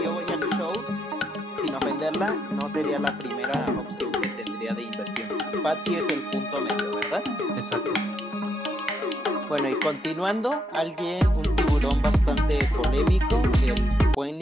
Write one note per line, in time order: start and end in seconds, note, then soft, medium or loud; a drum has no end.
0.00 10.28 G#3 medium
0.00 3.78 G#4 medium
0.00 10.28 G#4 medium
0.00 3.77 C#5 medium
0.00 3.77 D#6 medium
0.05 0.09 G#3 medium
0.28 0.47 G#1 loud
0.28 0.34 D#4 medium
0.28 closed hi-hat medium
0.28 high tom medium
0.42 high tom medium
0.42 percussion blips medium
0.51 0.58 G#3 medium
0.51 percussion blips medium
0.75 0.85 G#1 medium
0.75 closed hi-hat medium
0.88 1.05 G#1 medium
0.88 0.91 G#3 medium
1.12 1.16 D#4 medium
1.21 1.40 G#1 medium
1.21 closed hi-hat medium
1.21 percussion blips medium
1.35 1.39 G#3 medium
1.35 closed hi-hat soft
1.58 high tom medium
1.68 1.86 G#1 medium
1.68 1.72 G#3 medium
1.68 closed hi-hat medium
1.82 mid tom medium
1.82 high tom medium
1.82 percussion blips medium
1.91 1.97 D#4 medium
2.14 2.33 G#1 medium
2.14 2.20 G#3 medium
2.14 closed hi-hat medium
2.14 high tom medium
2.28 high tom medium
2.28 percussion blips medium
2.51 2.54 G#3 medium
2.61 2.71 G#1 medium
2.61 closed hi-hat medium
2.74 2.91 G#1 medium
2.74 2.79 D#4 medium
2.84 high tom medium
2.98 3.02 G#3 medium
3.07 3.26 G#1 medium
3.07 closed hi-hat medium
3.07 percussion blips medium
3.21 closed hi-hat soft
3.31 3.35 G#4 loud
3.44 percussion blips medium
3.54 3.72 G#1 medium
3.54 3.60 D#3 loud
3.54 closed hi-hat medium
3.54 mid tom medium
3.67 3.70 G#3 loud
3.67 mid tom medium
3.67 high tom medium
3.91 3.95 G#3 medium
4.00 closed hi-hat medium
4.00 high tom medium
4.13 10.28 D#6 medium
4.13 high tom medium
4.13 percussion blips medium
4.23 4.28 G#3 medium
4.23 finger snap medium
4.47 4.53 D#4 medium
4.47 closed hi-hat medium
4.66 8.00 D#5 medium
4.70 4.76 G#3 medium
4.93 closed hi-hat medium
5.07 5.10 G#3 medium
5.07 closed hi-hat soft
5.16 finger snap medium
5.30 5.34 D#4 medium
5.30 high tom medium
5.40 closed hi-hat medium
5.40 percussion blips medium
5.53 5.58 G#3 medium
5.53 high tom medium
5.86 5.90 G#3 medium
5.86 closed hi-hat medium
5.86 high tom medium
6.00 high tom medium
6.09 6.16 D#4 medium
6.09 finger snap loud
6.33 6.39 G#3 medium
6.33 closed hi-hat medium
6.56 high tom medium
6.70 6.73 G#3 medium
6.70 7.34 G#4 medium
6.70 percussion blips medium
6.79 closed hi-hat medium
6.79 percussion blips medium
6.93 6.97 D#4 medium
6.93 closed hi-hat soft
7.02 finger snap loud
7.16 7.21 G#3 medium
7.26 closed hi-hat medium
7.26 mid tom medium
7.39 high tom medium
7.49 7.53 G#3 medium
7.72 7.79 D#4 medium
7.72 closed hi-hat loud
7.72 high tom medium
7.86 10.28 C#5 medium
7.86 high tom medium
7.95 8.02 G#3 medium
7.95 finger snap medium
7.95 percussion blips medium
8.19 closed hi-hat loud
8.33 8.35 G#3 medium
8.42 8.46 G#3 medium
8.65 8.71 D#4 medium
8.65 closed hi-hat loud
8.79 closed hi-hat soft
8.88 8.95 G#3 medium
8.88 finger snap loud
9.02 high tom medium
9.12 closed hi-hat loud
9.25 9.28 G#3 medium
9.25 high tom medium
9.25 percussion blips medium
9.35 9.39 G#3 medium
9.58 9.65 D#4 medium
9.58 closed hi-hat loud
9.58 high tom medium
9.72 high tom medium
9.82 9.86 G#3 medium
9.82 finger snap medium
10.05 10.11 D#4 medium
10.05 closed hi-hat loud
10.28 10.32 G#3 medium
10.52 10.56 G#3 medium
10.75 10.79 G#3 medium
10.98 11.02 G#3 medium
11.21 11.25 G#3 loud
11.21 14.15 G#3 medium
11.21 kick loud
11.21 closed hi-hat medium
11.21 cabasa soft
11.35 14.15 D#5 medium
11.35 cabasa soft
11.44 11.63 G#1 loud
11.44 closed hi-hat medium
11.44 high tom medium
11.44 cabasa medium
11.58 11.60 D#4 loud
11.58 snare medium
11.58 high tom medium
11.58 percussion blips medium
11.58 cabasa soft
11.63 14.15 G#4 medium
11.68 kick loud
11.68 snare loud
11.68 closed hi-hat medium
11.68 cabasa medium
11.81 11.84 B3 loud
11.81 snare medium
11.81 cabasa soft
11.91 12.01 G#1 medium
11.91 closed hi-hat medium
11.91 closed hi-hat loud
11.91 cabasa medium
12.04 12.21 G#1 medium
12.04 12.07 G#3 loud
12.04 snare soft
12.04 cabasa soft
12.14 kick loud
12.14 closed hi-hat medium
12.14 cabasa soft
12.28 mid tom medium
12.28 cabasa soft
12.37 12.56 G#1 medium
12.37 12.40 D#4 loud
12.37 closed hi-hat medium
12.37 cabasa loud
12.51 closed hi-hat soft
12.51 cabasa soft
12.60 12.65 B3 loud
12.60 finger snap loud
12.60 kick loud
12.60 snare loud
12.60 closed hi-hat loud
12.60 cabasa medium
12.74 high tom medium
12.74 cabasa soft
12.83 13.02 G#1 medium
12.83 12.88 G#3 loud
12.83 closed hi-hat medium
12.83 percussion blips medium
12.83 cabasa loud
12.97 high tom medium
12.97 cabasa soft
13.07 kick loud
13.07 closed hi-hat medium
13.07 cabasa medium
13.21 13.23 D#4 loud
13.21 cabasa soft
13.30 13.49 G#1 loud
13.30 snare soft
13.30 closed hi-hat loud
13.30 closed hi-hat medium
13.30 high tom medium
13.30 cabasa medium
13.44 13.47 B3 loud
13.44 kick medium
13.44 closed hi-hat soft
13.44 high tom medium
13.44 cabasa soft
13.53 kick loud
13.53 snare loud
13.53 closed hi-hat medium
13.53 cabasa medium
13.67 13.70 G#3 loud
13.67 snare soft
13.67 cabasa soft
13.76 13.87 G#1 medium
13.76 closed hi-hat medium
13.76 closed hi-hat loud
13.76 cabasa loud
13.91 14.07 G#1 medium
13.91 cabasa soft
14.00 14.03 D#4 loud
14.00 kick loud
14.00 closed hi-hat medium
14.00 high tom medium
14.00 cabasa medium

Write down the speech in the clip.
yo voy al show, sin ofenderla, no sería la primera opción que tendría de inversión. Patty es el punto medio, ¿verdad? Exacto. Bueno, y continuando, alguien, un tiburón bastante polémico, el buen